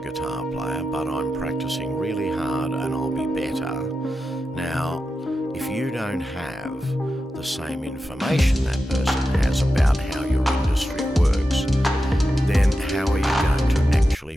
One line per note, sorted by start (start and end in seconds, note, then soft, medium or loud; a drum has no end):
0.00 7.00 C3 medium
0.00 7.00 C4 medium
0.00 7.00 D#4 medium
0.00 7.00 A#4 medium
0.00 4.53 D5 medium
0.00 7.00 A#5 medium
2.84 3.17 G4 medium
3.18 3.51 D#4 medium
3.53 3.63 C4 medium
4.05 4.55 C4 medium
4.43 7.00 C5 medium
4.57 4.74 C4 medium
4.74 4.90 C3 medium
4.92 5.25 G4 medium
5.26 5.59 D#4 medium
5.61 5.71 C4 medium
6.13 6.64 C4 medium
6.65 6.82 C4 medium
6.83 6.98 C3 medium
7.00 7.33 G4 medium
7.34 7.68 D#4 medium
7.69 7.79 C4 medium
7.87 8.03 C4 medium
8.21 8.31 C4 medium
8.21 snare medium
8.30 mid tom medium
8.38 8.81 C2 loud
8.38 8.49 C4 medium
8.38 14.15 D4 medium
8.38 11.18 D5 medium
8.38 kick loud
8.38 closed hi-hat medium
8.38 crash loud
8.48 shaker medium
8.56 closed hi-hat medium
8.73 closed hi-hat medium
8.90 9.25 C2 loud
8.90 9.41 C4 medium
8.90 closed hi-hat medium
8.95 closed hi-hat medium
9.08 clap loud
9.08 closed hi-hat medium
9.13 closed hi-hat medium
9.17 14.15 D5 medium
9.17 cross-stick medium
9.17 closed hi-hat medium
9.21 closed hi-hat soft
9.26 9.51 C2 medium
9.26 closed hi-hat soft
9.35 kick medium
9.35 cross-stick medium
9.42 9.59 C4 medium
9.42 closed hi-hat medium
9.52 9.94 C2 medium
9.52 cross-stick soft
9.60 9.76 C3 medium
9.60 closed hi-hat medium
9.77 10.10 G4 medium
9.77 kick loud
9.77 closed hi-hat medium
9.86 shaker medium
9.95 closed hi-hat medium
10.12 10.45 D#4 medium
10.12 closed hi-hat medium
10.30 10.63 C2 medium
10.47 10.57 C4 medium
10.47 clap loud
10.47 closed hi-hat medium
10.64 kick medium
10.64 closed hi-hat soft
10.81 closed hi-hat medium
10.90 cross-stick soft
10.99 11.49 C4 medium
10.99 cross-stick medium
10.99 closed hi-hat medium
10.99 shaker soft
11.16 11.59 C2 loud
11.16 13.95 G4 medium
11.16 kick loud
11.16 closed hi-hat medium
11.25 shaker medium
11.33 closed hi-hat medium
11.51 11.67 C4 medium
11.51 closed hi-hat medium
11.68 12.02 C2 loud
11.68 11.84 C3 medium
11.68 closed hi-hat medium
11.73 closed hi-hat medium
11.85 12.18 G4 medium
11.85 clap loud
11.85 closed hi-hat medium
11.94 cross-stick medium
12.03 12.28 C2 medium
12.03 closed hi-hat soft
12.12 kick medium
12.12 cross-stick medium
12.20 12.53 D#4 medium
12.20 closed hi-hat medium
12.29 12.71 C2 loud
12.29 cross-stick soft
12.37 closed hi-hat medium
12.55 12.65 C4 medium
12.55 kick loud
12.55 closed hi-hat medium
12.64 shaker medium
12.72 closed hi-hat medium
12.89 closed hi-hat medium
13.07 13.60 C2 loud
13.07 13.57 C4 medium
13.07 closed hi-hat medium
13.15 cross-stick soft
13.24 clap medium
13.24 closed hi-hat medium
13.26 clap medium
13.29 clap medium
13.32 clap medium
13.34 clap medium
13.37 clap loud
13.39 kick medium
13.39 clap loud
13.59 13.75 A#1 loud
13.59 13.75 C4 medium
13.59 closed hi-hat medium
13.67 cross-stick soft
13.76 13.92 D2 loud
13.76 13.92 C3 medium
13.76 cross-stick medium
13.76 closed hi-hat medium
13.76 shaker soft
13.93 14.15 C2 loud
13.93 14.15 G4 medium
13.93 14.15 D5 medium
13.93 kick loud
13.93 closed hi-hat medium
14.02 shaker medium
14.10 closed hi-hat medium